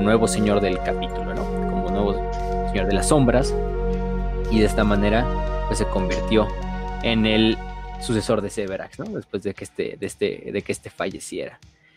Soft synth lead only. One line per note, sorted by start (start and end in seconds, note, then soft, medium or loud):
0.03 0.87 C#5 medium
0.86 1.28 A#4 medium
1.27 1.67 G#4 medium
1.68 2.87 A#4 medium
3.32 3.75 G#4 medium
3.74 4.55 A#4 medium
4.54 4.96 F5 medium
4.95 5.81 D#5 medium
5.80 6.62 C#5 medium
6.61 9.08 F#5 loud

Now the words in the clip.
nuevo señor del capítulo, ¿no? Como nuevo señor de las sombras y de esta manera pues se convirtió en el sucesor de Severax, ¿no? Después de que este, de este, de que este falleciera.